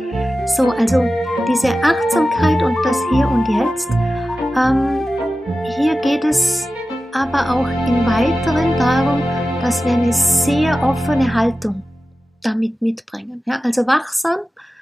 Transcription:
0.00 0.11 F4 medium
0.12 0.72 C2 medium
0.12 0.20 A4 medium
0.12 0.59 F5 medium
0.37 0.45 G4 medium
0.63 0.81 A3 medium
0.63 0.81 F4 soft
0.63 0.87 A4 soft
0.63 0.81 C5 medium
0.88 1.47 F2 medium
0.88 1.61 A#4 medium
0.88 1.24 F5 medium
1.26 1.39 C6 medium
1.37 1.56 A#3 soft
1.37 1.56 F4 soft
1.37 1.56 C#5 medium
1.37 1.62 A#5 medium
1.63 2.23 F2 medium
1.63 2.36 A#4 medium
1.63 2.02 G5 medium
2.01 2.14 A5 medium
2.12 2.32 A#3 soft
2.12 2.31 F4 soft
2.12 2.31 C#5 medium
2.12 2.39 A#5 medium
2.37 2.98 F2 medium
2.37 3.11 A4 medium
2.37 2.78 A5 medium
2.76 2.90 D6 medium
2.87 3.07 C4 medium
2.87 3.07 F4 soft
2.87 3.06 C5 soft
2.87 3.15 C6 medium
3.13 3.73 C2 medium
3.13 4.63 F4 medium
3.13 3.51 A5 medium
3.52 3.58 A#5 medium
3.63 3.82 C4 soft
3.63 3.83 F4 soft
3.63 3.82 C5 medium
3.63 3.71 C6 medium
3.89 4.51 A#1 medium
3.89 4.27 F5 medium
4.29 4.34 A#5 medium
4.40 4.60 D4 soft
4.40 4.60 F4 soft
4.40 4.59 A#4 soft
4.40 4.47 A5 medium
4.66 5.31 C2 soft
4.66 5.46 G4 medium
4.66 5.09 G5 medium
5.07 5.20 F5 soft
5.20 5.40 D4 soft
5.20 5.41 E4 soft
5.20 5.41 A#4 soft
5.20 5.26 E5 soft
5.47 6.15 F2 soft
5.47 6.73 A4 soft
5.47 6.31 F5 soft
6.04 6.25 C4 soft
6.04 6.25 F4 soft
6.04 6.25 A4 soft
6.32 7.03 C2 soft
6.32 6.73 F4 soft
6.76 6.82 A#4 soft
6.90 7.13 C4 soft
6.90 6.98 A4 soft
6.90 7.13 A4 soft
7.20 11.18 F1 soft
7.20 11.18 F2 soft
7.20 11.18 C4 soft
7.20 11.19 F4 soft
7.20 11.19 A4 soft
7.20 11.19 F5 soft

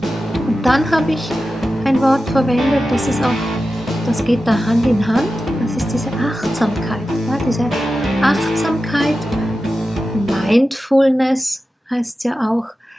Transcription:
0.03 0.27 A1 medium
0.03 0.32 A2 medium
0.03 0.32 E3 medium
0.03 snare loud
0.03 open hi-hat medium
0.35 0.60 G2 medium
0.35 0.64 A2 medium
0.35 0.64 E3 medium
0.35 kick medium
0.67 0.91 A1 loud
0.67 0.96 A2 medium
0.67 0.96 E3 medium
0.67 kick loud
0.67 open hi-hat medium
0.84 snare soft
0.98 1.24 A1 medium
0.98 1.28 A2 medium
0.98 1.28 E3 medium
1.16 snare soft
1.30 1.80 A1 medium
1.30 1.60 A2 medium
1.30 1.60 E3 loud
1.30 snare loud
1.30 open hi-hat medium
1.63 1.92 A2 medium
1.63 1.92 E3 medium
1.63 kick loud
1.95 2.24 A2 medium
1.95 2.19 A2 medium
1.95 2.24 E3 medium
1.95 open hi-hat medium
2.27 2.52 A1 medium
2.27 2.56 A2 medium
2.27 2.57 E3 medium
2.27 kick medium
2.58 2.84 D2 medium
2.58 2.89 D3 medium
2.58 2.89 A3 medium
2.58 2.90 D4 medium
2.58 high tom medium
2.91 3.16 G1 medium
2.91 3.22 G2 medium
2.91 3.22 D3 medium
2.91 3.22 G3 loud
2.91 mid tom medium
3.07 floor tom medium
3.23 3.47 A1 medium
3.23 3.54 A2 medium
3.23 3.54 E3 medium
3.23 3.55 A3 loud
3.23 open hi-hat medium
3.23 crash medium
3.55 3.80 A1 medium
3.55 3.84 A2 medium
3.55 3.84 E3 medium
3.72 snare soft
3.87 4.36 A1 medium
3.87 4.17 A2 medium
3.87 4.17 E3 medium
3.87 snare loud
3.87 open hi-hat medium
4.19 4.48 A2 medium
4.19 4.49 E3 medium
4.19 kick loud
4.51 4.99 A1 medium
4.51 4.81 A2 medium
4.51 4.81 E3 medium
4.51 open hi-hat medium
4.83 5.13 A2 medium
4.83 5.13 E3 medium
4.83 kick medium
5.15 5.40 A1 medium
5.15 5.45 A2 medium
5.15 5.45 E3 medium
5.15 snare loud
5.15 open hi-hat medium
5.47 5.72 G2 medium
5.47 5.77 A2 medium
5.47 5.77 E3 medium
5.47 kick medium
5.80 6.04 A1 medium
5.80 6.09 A2 medium
5.80 6.10 E3 medium
5.80 kick loud
5.80 open hi-hat medium
5.96 snare soft
6.12 6.36 A1 medium
6.12 6.42 A2 medium
6.12 6.41 E3 medium
6.43 6.92 A1 medium
6.43 6.74 A2 medium
6.43 6.74 E3 medium
6.43 snare loud
6.43 open hi-hat medium
6.76 7.06 A2 medium
6.76 7.06 E3 medium
6.76 kick medium
7.08 7.32 A2 loud
7.08 7.38 A2 medium
7.08 7.38 E3 medium
7.08 open hi-hat medium
7.40 7.73 A1 medium
7.40 7.69 A2 medium
7.40 7.69 E3 medium
7.40 kick medium
7.71 7.97 D2 medium
7.71 8.02 D3 medium
7.71 8.03 A3 loud
7.71 8.03 D4 loud
7.71 snare loud
7.71 open hi-hat medium
8.03 8.28 C2 medium
8.03 8.34 C3 loud
8.03 8.35 G3 loud
8.03 8.35 C4 loud
8.03 kick loud
8.36 8.61 A1 loud
8.36 8.66 A2 medium
8.36 8.67 E3 loud
8.36 8.67 A3 loud
8.36 open hi-hat medium
8.68 8.94 A1 medium
8.68 8.97 A2 medium
8.68 8.98 E3 medium
9.00 9.50 A1 medium
9.00 9.29 A2 medium
9.00 9.30 E3 medium
9.00 snare loud
9.00 open hi-hat medium
9.32 9.61 A2 medium
9.32 9.62 E3 medium
9.32 kick loud
9.64 10.13 A1 loud
9.64 9.93 A2 medium
9.64 9.94 E3 medium
9.64 open hi-hat medium
9.97 10.26 A2 medium
9.97 10.26 E3 medium
9.97 kick medium
10.28 10.53 A1 medium
10.28 10.54 A2 medium
10.28 10.54 E3 medium
10.28 snare loud
10.28 open hi-hat medium

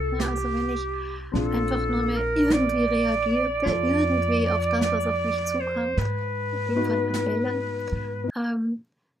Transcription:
0.00 1.30 C2 medium
0.00 1.30 C4 soft
0.00 1.34 D#4 soft
0.00 1.34 F4 soft
0.00 1.35 G4 soft
0.00 0.22 A4 medium
0.00 1.36 A4 soft
0.20 1.17 G4 medium
0.20 brush sweep soft
0.20 snare soft
0.20 hi-hat pedal soft
1.32 3.61 A#1 medium
1.32 5.95 C4 soft
1.32 5.96 D4 soft
1.32 3.63 F4 soft
1.32 brush sweep soft
1.32 snare soft
1.36 2.17 A4 medium
2.16 2.54 A#4 medium
2.50 3.62 D5 medium
2.50 brush sweep soft
2.50 snare soft
2.50 hi-hat pedal soft
3.63 5.93 F2 medium
3.63 5.96 F4 soft
3.63 5.97 A4 soft
3.63 3.66 C#5 medium
3.63 5.62 D5 medium
3.63 brush sweep soft
3.63 snare soft
4.81 brush sweep soft
4.81 snare soft
4.81 hi-hat pedal soft
5.60 6.00 C5 medium
5.97 7.87 G#2 medium
5.97 8.30 B4 medium
5.97 brush sweep soft
5.97 snare soft
6.75 8.22 B3 soft
6.75 8.26 D#4 soft
6.75 8.29 F#4 soft
6.75 8.29 B4 medium
7.14 brush sweep soft
7.14 snare soft
7.14 hi-hat pedal soft
7.92 8.26 G#2 medium
8.24 8.30 B3 soft

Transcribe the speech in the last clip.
Also wenn ich einfach nur mehr irgendwie reagierte, irgendwie auf das, was auf mich zukam, in dem Fall an Bällen, ähm,